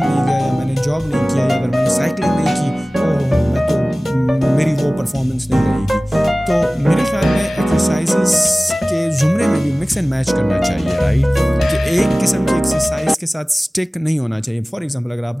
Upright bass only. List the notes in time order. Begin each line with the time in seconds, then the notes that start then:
0.03 A1
0.99 G1
1.13 G#1
1.84 F1
2.22 E1
2.95 E2
3.32 D#2
4.28 A#2
4.42 A#1
5.15 A1
5.51 G#1
6.62 B1
7.71 E2
8.45 F2
8.81 F#2
9.79 C2
9.91 B1
10.88 B1
11.00 C#2
11.85 D#2
11.97 C#2
12.10 C2
12.82 D2